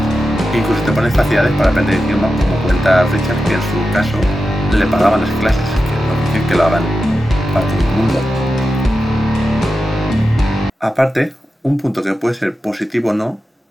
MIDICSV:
0, 0, Header, 1, 4, 480
1, 0, Start_track
1, 0, Tempo, 770218
1, 1674, Time_signature, 4, 2, 24, 8
1, 6667, End_track
2, 0, Start_track
2, 0, Title_t, "Distorted electric guitar"
2, 0, Program_c, 0, 30
2, 0, Note_on_c, 0, 38, 88
2, 0, Note_on_c, 0, 45, 99
2, 0, Note_on_c, 0, 50, 110
2, 226, Note_off_c, 0, 38, 0
2, 228, Note_off_c, 0, 45, 0
2, 229, Note_on_c, 0, 44, 91
2, 230, Note_off_c, 0, 50, 0
2, 232, Note_on_c, 0, 51, 102
2, 237, Note_on_c, 0, 56, 98
2, 532, Note_off_c, 0, 44, 0
2, 533, Note_off_c, 0, 51, 0
2, 536, Note_off_c, 0, 56, 0
2, 541, Note_on_c, 0, 38, 60
2, 543, Note_on_c, 0, 45, 70
2, 679, Note_off_c, 0, 38, 0
2, 680, Note_off_c, 0, 45, 0
2, 709, Note_on_c, 0, 43, 93
2, 715, Note_on_c, 0, 50, 94
2, 720, Note_on_c, 0, 55, 103
2, 1011, Note_off_c, 0, 43, 0
2, 1014, Note_off_c, 0, 50, 0
2, 1017, Note_off_c, 0, 55, 0
2, 1019, Note_on_c, 0, 38, 94
2, 1022, Note_on_c, 0, 45, 97
2, 1027, Note_on_c, 0, 50, 100
2, 1492, Note_off_c, 0, 38, 0
2, 1493, Note_off_c, 0, 45, 0
2, 1494, Note_on_c, 0, 39, 93
2, 1496, Note_off_c, 0, 50, 0
2, 1501, Note_on_c, 0, 46, 88
2, 1505, Note_on_c, 0, 51, 97
2, 1664, Note_off_c, 0, 39, 0
2, 1668, Note_off_c, 0, 46, 0
2, 1669, Note_on_c, 0, 38, 98
2, 1670, Note_off_c, 0, 51, 0
2, 1674, Note_on_c, 0, 45, 91
2, 1679, Note_on_c, 0, 50, 114
2, 2146, Note_off_c, 0, 38, 0
2, 2149, Note_off_c, 0, 45, 0
2, 2151, Note_off_c, 0, 50, 0
2, 2151, Note_on_c, 0, 44, 90
2, 2156, Note_on_c, 0, 51, 106
2, 2161, Note_on_c, 0, 56, 111
2, 2452, Note_off_c, 0, 44, 0
2, 2455, Note_off_c, 0, 51, 0
2, 2457, Note_off_c, 0, 56, 0
2, 2460, Note_on_c, 0, 38, 70
2, 2463, Note_on_c, 0, 45, 81
2, 2597, Note_off_c, 0, 38, 0
2, 2599, Note_off_c, 0, 45, 0
2, 2630, Note_on_c, 0, 43, 98
2, 2637, Note_on_c, 0, 50, 105
2, 2640, Note_on_c, 0, 55, 102
2, 2931, Note_off_c, 0, 43, 0
2, 2935, Note_off_c, 0, 50, 0
2, 2936, Note_off_c, 0, 55, 0
2, 2942, Note_on_c, 0, 38, 95
2, 2948, Note_on_c, 0, 45, 102
2, 2953, Note_on_c, 0, 50, 97
2, 3412, Note_off_c, 0, 38, 0
2, 3415, Note_off_c, 0, 45, 0
2, 3418, Note_off_c, 0, 50, 0
2, 3424, Note_on_c, 0, 39, 86
2, 3428, Note_on_c, 0, 46, 105
2, 3434, Note_on_c, 0, 51, 99
2, 3588, Note_off_c, 0, 39, 0
2, 3591, Note_off_c, 0, 46, 0
2, 3593, Note_off_c, 0, 51, 0
2, 3594, Note_on_c, 0, 38, 105
2, 3600, Note_on_c, 0, 45, 102
2, 3603, Note_on_c, 0, 50, 98
2, 4063, Note_off_c, 0, 38, 0
2, 4066, Note_on_c, 0, 44, 100
2, 4067, Note_off_c, 0, 45, 0
2, 4070, Note_on_c, 0, 51, 102
2, 4072, Note_off_c, 0, 50, 0
2, 4074, Note_on_c, 0, 56, 109
2, 4368, Note_off_c, 0, 44, 0
2, 4371, Note_off_c, 0, 51, 0
2, 4373, Note_off_c, 0, 56, 0
2, 4379, Note_on_c, 0, 38, 68
2, 4384, Note_on_c, 0, 45, 83
2, 4517, Note_off_c, 0, 38, 0
2, 4519, Note_off_c, 0, 45, 0
2, 4549, Note_on_c, 0, 43, 95
2, 4554, Note_on_c, 0, 50, 106
2, 4558, Note_on_c, 0, 55, 103
2, 4850, Note_off_c, 0, 43, 0
2, 4852, Note_off_c, 0, 50, 0
2, 4855, Note_off_c, 0, 55, 0
2, 4858, Note_on_c, 0, 38, 93
2, 4862, Note_on_c, 0, 45, 89
2, 4867, Note_on_c, 0, 50, 109
2, 5025, Note_off_c, 0, 38, 0
2, 5027, Note_off_c, 0, 45, 0
2, 5030, Note_off_c, 0, 50, 0
2, 5032, Note_on_c, 0, 48, 101
2, 5038, Note_on_c, 0, 55, 110
2, 5044, Note_on_c, 0, 60, 104
2, 5506, Note_off_c, 0, 48, 0
2, 5509, Note_off_c, 0, 55, 0
2, 5513, Note_off_c, 0, 60, 0
2, 5513, Note_on_c, 0, 38, 92
2, 5518, Note_on_c, 0, 45, 105
2, 5522, Note_on_c, 0, 50, 109
2, 5986, Note_off_c, 0, 38, 0
2, 5989, Note_on_c, 0, 44, 106
2, 5990, Note_off_c, 0, 45, 0
2, 5992, Note_off_c, 0, 50, 0
2, 5996, Note_on_c, 0, 51, 103
2, 5999, Note_on_c, 0, 56, 103
2, 6291, Note_off_c, 0, 44, 0
2, 6294, Note_off_c, 0, 51, 0
2, 6296, Note_off_c, 0, 56, 0
2, 6299, Note_on_c, 0, 38, 71
2, 6302, Note_on_c, 0, 45, 79
2, 6437, Note_off_c, 0, 38, 0
2, 6438, Note_off_c, 0, 45, 0
2, 6467, Note_on_c, 0, 43, 103
2, 6472, Note_on_c, 0, 50, 91
2, 6474, Note_on_c, 0, 55, 108
2, 6667, Note_off_c, 0, 43, 0
2, 6667, Note_off_c, 0, 50, 0
2, 6667, Note_off_c, 0, 55, 0
2, 6667, End_track
3, 0, Start_track
3, 0, Title_t, "Picked electric bass"
3, 0, Program_c, 1, 34
3, 0, Note_on_c, 1, 26, 93
3, 212, Note_off_c, 1, 26, 0
3, 237, Note_on_c, 1, 32, 98
3, 523, Note_off_c, 1, 32, 0
3, 547, Note_on_c, 1, 26, 86
3, 704, Note_off_c, 1, 26, 0
3, 717, Note_on_c, 1, 31, 93
3, 1003, Note_off_c, 1, 31, 0
3, 1024, Note_on_c, 1, 26, 101
3, 1478, Note_off_c, 1, 26, 0
3, 1504, Note_on_c, 1, 27, 93
3, 1662, Note_off_c, 1, 27, 0
3, 1677, Note_on_c, 1, 26, 91
3, 2130, Note_off_c, 1, 26, 0
3, 2156, Note_on_c, 1, 32, 95
3, 2442, Note_off_c, 1, 32, 0
3, 2464, Note_on_c, 1, 26, 87
3, 2622, Note_off_c, 1, 26, 0
3, 2634, Note_on_c, 1, 31, 101
3, 2921, Note_off_c, 1, 31, 0
3, 2942, Note_on_c, 1, 26, 99
3, 3397, Note_off_c, 1, 26, 0
3, 3421, Note_on_c, 1, 27, 94
3, 3580, Note_off_c, 1, 27, 0
3, 3592, Note_on_c, 1, 26, 95
3, 4047, Note_off_c, 1, 26, 0
3, 4075, Note_on_c, 1, 32, 96
3, 4361, Note_off_c, 1, 32, 0
3, 4385, Note_on_c, 1, 26, 83
3, 4542, Note_off_c, 1, 26, 0
3, 4553, Note_on_c, 1, 31, 91
3, 4840, Note_off_c, 1, 31, 0
3, 4865, Note_on_c, 1, 26, 101
3, 5021, Note_off_c, 1, 26, 0
3, 5034, Note_on_c, 1, 36, 89
3, 5488, Note_off_c, 1, 36, 0
3, 5516, Note_on_c, 1, 26, 96
3, 5969, Note_off_c, 1, 26, 0
3, 5995, Note_on_c, 1, 32, 100
3, 6281, Note_off_c, 1, 32, 0
3, 6304, Note_on_c, 1, 26, 85
3, 6462, Note_off_c, 1, 26, 0
3, 6477, Note_on_c, 1, 31, 90
3, 6667, Note_off_c, 1, 31, 0
3, 6667, End_track
4, 0, Start_track
4, 0, Title_t, "Drums"
4, 65, Note_on_c, 9, 51, 74
4, 128, Note_off_c, 9, 51, 0
4, 238, Note_on_c, 9, 51, 102
4, 246, Note_on_c, 9, 38, 125
4, 300, Note_off_c, 9, 51, 0
4, 308, Note_off_c, 9, 38, 0
4, 544, Note_on_c, 9, 51, 76
4, 606, Note_off_c, 9, 51, 0
4, 714, Note_on_c, 9, 51, 105
4, 715, Note_on_c, 9, 36, 110
4, 776, Note_off_c, 9, 51, 0
4, 778, Note_off_c, 9, 36, 0
4, 1021, Note_on_c, 9, 51, 71
4, 1024, Note_on_c, 9, 36, 106
4, 1083, Note_off_c, 9, 51, 0
4, 1087, Note_off_c, 9, 36, 0
4, 1192, Note_on_c, 9, 51, 107
4, 1200, Note_on_c, 9, 38, 118
4, 1254, Note_off_c, 9, 51, 0
4, 1262, Note_off_c, 9, 38, 0
4, 1501, Note_on_c, 9, 51, 79
4, 1504, Note_on_c, 9, 36, 107
4, 1563, Note_off_c, 9, 51, 0
4, 1566, Note_off_c, 9, 36, 0
4, 1676, Note_on_c, 9, 36, 97
4, 1677, Note_on_c, 9, 51, 104
4, 1739, Note_off_c, 9, 36, 0
4, 1739, Note_off_c, 9, 51, 0
4, 1984, Note_on_c, 9, 51, 81
4, 2046, Note_off_c, 9, 51, 0
4, 2155, Note_on_c, 9, 51, 116
4, 2163, Note_on_c, 9, 38, 124
4, 2217, Note_off_c, 9, 51, 0
4, 2225, Note_off_c, 9, 38, 0
4, 2465, Note_on_c, 9, 51, 75
4, 2527, Note_off_c, 9, 51, 0
4, 2633, Note_on_c, 9, 51, 99
4, 2634, Note_on_c, 9, 36, 109
4, 2695, Note_off_c, 9, 51, 0
4, 2697, Note_off_c, 9, 36, 0
4, 2943, Note_on_c, 9, 36, 106
4, 2944, Note_on_c, 9, 51, 70
4, 3005, Note_off_c, 9, 36, 0
4, 3006, Note_off_c, 9, 51, 0
4, 3111, Note_on_c, 9, 51, 104
4, 3119, Note_on_c, 9, 38, 114
4, 3173, Note_off_c, 9, 51, 0
4, 3181, Note_off_c, 9, 38, 0
4, 3421, Note_on_c, 9, 51, 70
4, 3422, Note_on_c, 9, 36, 107
4, 3484, Note_off_c, 9, 36, 0
4, 3484, Note_off_c, 9, 51, 0
4, 3590, Note_on_c, 9, 51, 92
4, 3592, Note_on_c, 9, 36, 94
4, 3652, Note_off_c, 9, 51, 0
4, 3655, Note_off_c, 9, 36, 0
4, 3900, Note_on_c, 9, 51, 76
4, 3962, Note_off_c, 9, 51, 0
4, 4071, Note_on_c, 9, 51, 99
4, 4079, Note_on_c, 9, 38, 124
4, 4133, Note_off_c, 9, 51, 0
4, 4141, Note_off_c, 9, 38, 0
4, 4382, Note_on_c, 9, 51, 71
4, 4444, Note_off_c, 9, 51, 0
4, 4554, Note_on_c, 9, 36, 107
4, 4557, Note_on_c, 9, 51, 96
4, 4617, Note_off_c, 9, 36, 0
4, 4619, Note_off_c, 9, 51, 0
4, 4864, Note_on_c, 9, 36, 105
4, 4864, Note_on_c, 9, 51, 68
4, 4926, Note_off_c, 9, 36, 0
4, 4927, Note_off_c, 9, 51, 0
4, 5038, Note_on_c, 9, 51, 101
4, 5046, Note_on_c, 9, 38, 118
4, 5100, Note_off_c, 9, 51, 0
4, 5108, Note_off_c, 9, 38, 0
4, 5198, Note_on_c, 9, 38, 33
4, 5261, Note_off_c, 9, 38, 0
4, 5345, Note_on_c, 9, 51, 75
4, 5407, Note_off_c, 9, 51, 0
4, 5515, Note_on_c, 9, 51, 98
4, 5516, Note_on_c, 9, 36, 100
4, 5577, Note_off_c, 9, 51, 0
4, 5578, Note_off_c, 9, 36, 0
4, 5826, Note_on_c, 9, 51, 77
4, 5888, Note_off_c, 9, 51, 0
4, 5994, Note_on_c, 9, 51, 113
4, 6002, Note_on_c, 9, 38, 118
4, 6056, Note_off_c, 9, 51, 0
4, 6064, Note_off_c, 9, 38, 0
4, 6305, Note_on_c, 9, 51, 78
4, 6367, Note_off_c, 9, 51, 0
4, 6476, Note_on_c, 9, 36, 104
4, 6476, Note_on_c, 9, 51, 103
4, 6538, Note_off_c, 9, 36, 0
4, 6538, Note_off_c, 9, 51, 0
4, 6667, End_track
0, 0, End_of_file